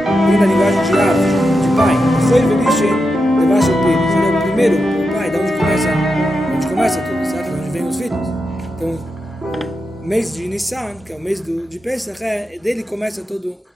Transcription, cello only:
0.06 0.48 E4 medium
0.49 0.95 E4 medium
0.93 1.39 D4 medium
1.37 2.69 C4 medium
2.67 3.16 D4 medium
3.14 3.62 C4 medium
3.60 4.57 E4 medium
4.58 5.10 D4 medium
5.08 6.77 D#4 medium
6.78 7.44 D#4 soft

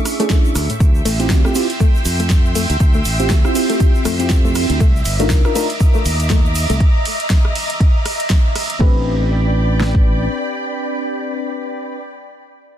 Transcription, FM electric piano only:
0.00 0.16 C#4 medium
0.00 0.17 D4 medium
0.00 0.17 E4 medium
0.00 0.17 G#4 medium
0.19 0.54 C#4 medium
0.19 0.54 D4 medium
0.19 0.54 E4 medium
0.19 0.54 G#4 medium
1.19 1.41 C4 medium
1.19 1.41 E4 medium
1.19 1.41 F4 medium
1.19 1.42 G4 loud
1.44 1.53 C4 medium
1.44 1.53 E4 medium
1.44 1.53 F4 medium
1.44 1.53 G4 loud
1.55 1.67 C4 loud
1.55 1.67 E4 medium
1.55 1.67 F4 medium
1.55 1.67 G4 loud
3.19 3.34 C4 medium
3.19 3.34 E4 medium
3.19 3.34 F4 medium
3.19 3.34 G4 medium
3.44 3.53 C4 medium
3.44 3.53 E4 medium
3.44 3.53 F4 medium
3.44 3.53 G4 medium
3.55 4.16 C4 medium
3.55 4.17 E4 medium
3.55 4.17 F4 medium
3.55 4.17 G4 medium
4.19 4.79 C4 medium
4.19 4.79 E4 medium
4.19 4.79 F4 medium
4.19 4.80 G4 medium
5.19 5.41 D4 medium
5.19 5.41 D#4 medium
5.19 5.41 F4 medium
5.19 5.42 A#4 loud
5.44 5.53 D4 medium
5.44 5.53 D#4 medium
5.44 5.53 F4 medium
5.44 5.53 A#4 loud
5.55 5.67 D4 loud
5.55 5.67 D#4 medium
5.55 5.67 F4 medium
5.55 5.67 A#4 loud
8.79 11.97 C4 medium
8.79 11.98 D4 medium
8.79 11.99 G4 medium
8.79 12.00 B4 loud

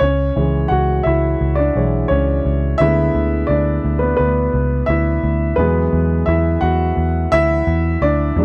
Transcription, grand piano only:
0.00 0.36 C#4 medium
0.00 0.66 C#5 medium
0.36 0.82 E3 medium
0.36 0.83 G#3 soft
0.36 0.83 C#4 medium
0.68 0.79 F#4 medium
0.68 0.76 F#5 medium
1.03 1.55 E4 medium
1.03 1.58 E5 medium
1.55 2.07 D4 medium
1.55 2.05 D5 medium
1.76 2.07 E3 soft
1.76 2.07 G#3 soft
1.76 2.07 C#5 medium
2.08 2.76 C#4 medium
2.08 2.75 C#5 medium
2.78 3.26 D3 medium
2.78 3.27 G#3 medium
2.78 3.27 B3 medium
2.78 3.46 E4 medium
2.78 3.51 E5 loud
3.47 3.99 D4 medium
3.47 4.02 D5 medium
3.99 4.18 B3 medium
3.99 4.15 B4 medium
4.17 4.85 B3 medium
4.17 4.84 B4 medium
4.86 5.38 E4 medium
4.86 5.36 E5 medium
5.56 6.05 E3 medium
5.56 6.05 F#3 soft
5.56 6.05 G#3 medium
5.56 6.25 B3 medium
5.56 6.29 B4 medium
6.26 6.61 E4 medium
6.26 6.63 E5 medium
6.61 7.98 F#4 medium
6.61 7.97 F#5 medium
7.32 7.99 E4 medium
7.32 7.98 E5 loud
8.02 8.37 D4 medium
8.02 8.44 D5 medium
8.37 8.44 F#3 medium
8.37 8.44 G#3 medium
8.37 8.44 D4 medium

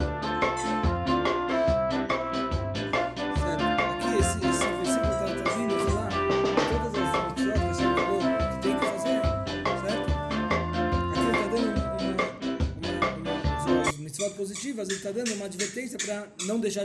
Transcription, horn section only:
0.00 0.22 A3 medium
0.00 0.22 D4 medium
0.23 0.83 F4 medium
0.23 0.84 A4 loud
0.85 1.07 C4 medium
0.85 1.06 F4 medium
1.08 1.46 D4 medium
1.08 1.46 F4 loud
1.49 1.88 C4 medium
1.49 1.88 E4 loud
1.92 2.00 B3 medium
1.92 2.00 D4 medium
2.10 2.71 C4 medium
2.10 2.71 E4 loud
2.95 3.05 D4 medium
2.95 3.05 F4 medium
3.18 3.35 B3 medium
3.18 3.35 D4 medium
3.37 3.58 A3 medium
3.37 3.58 D4 medium
3.60 3.98 D4 medium
3.60 3.98 F4 loud
4.02 4.19 D4 medium
4.02 4.19 F4 medium
4.21 4.31 C4 medium
4.21 4.31 F4 medium
4.43 4.82 D4 medium
4.43 4.82 F4 loud
4.86 5.26 C4 medium
4.86 5.26 E4 loud
5.27 5.45 C4 medium
5.27 5.45 E4 medium
5.46 5.88 E4 medium
5.46 5.88 G4 medium
5.89 6.11 D4 medium
5.89 6.11 F4 medium
6.12 6.50 E4 medium
6.12 6.51 G4 loud
6.54 6.71 B3 medium
6.54 6.71 D4 medium
6.73 6.83 A3 medium
6.73 6.83 D4 medium
6.95 7.28 F4 medium
6.95 7.28 A4 loud
7.58 7.78 C4 medium
7.58 7.78 F4 medium
7.81 8.19 D4 medium
7.81 8.19 F4 loud
8.23 8.61 C4 medium
8.23 8.61 E4 loud
8.65 8.83 B3 medium
8.65 8.83 D4 medium
8.84 9.48 C4 medium
8.84 9.48 E4 medium
9.67 9.88 D4 medium
9.67 9.88 F4 medium
9.90 10.09 B3 medium
9.90 10.08 D4 medium
10.09 10.30 A3 medium
10.09 10.30 D4 medium
10.32 10.74 D4 medium
10.32 10.73 F4 loud
10.74 11.13 C4 medium
10.74 11.13 F4 loud
11.16 11.55 D4 medium
11.16 11.55 F4 medium
11.58 12.00 C4 medium
11.58 11.99 E4 medium
13.26 13.35 B3 medium
13.26 13.34 D4 medium
13.45 13.67 A3 medium
13.45 13.66 D4 medium
13.67 13.91 F4 medium
13.67 13.91 A4 loud

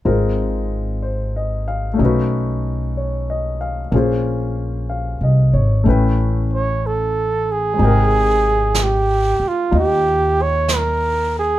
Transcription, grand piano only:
0.05 1.99 G#3 soft
0.05 2.00 C4 soft
0.05 1.97 D#4 soft
0.05 2.00 F4 soft
0.05 2.00 A#4 soft
1.02 1.63 C5 soft
1.36 1.86 D#5 soft
1.68 2.17 F5 soft
1.94 3.89 A3 soft
1.94 3.91 C#4 soft
1.99 3.92 D#4 soft
1.99 3.93 F#4 soft
2.05 3.95 B4 soft
2.97 3.56 C#5 soft
3.30 3.79 D#5 soft
3.61 4.10 F5 soft
3.91 5.85 A#3 soft
3.91 5.84 C#4 soft
3.91 5.86 F4 soft
3.91 5.87 G#4 soft
3.96 5.87 C5 soft
4.89 5.49 F5 soft
5.23 5.72 D#5 soft
5.53 6.03 C#5 soft
5.84 7.78 A3 soft
5.84 7.79 C#4 soft
5.84 7.79 E4 soft
5.84 7.80 G5 soft
5.89 7.81 B4 soft
7.74 11.58 C3 soft
7.74 11.58 G#3 soft
7.79 9.70 D#4 soft
7.79 11.58 G5 soft
7.85 11.58 A#4 soft
9.71 11.58 D#4 soft
9.71 11.58 F4 soft
9.71 11.58 D#5 soft

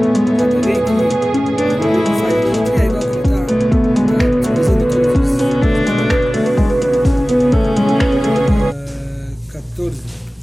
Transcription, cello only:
0.00 0.86 B3 loud
1.57 1.80 D4 medium
1.81 2.73 E4 loud
3.48 3.73 A3 medium
3.72 4.67 B3 loud
5.38 5.64 C#4 medium
5.62 6.58 D4 loud
7.29 7.53 B3 medium
7.52 8.48 C#4 loud

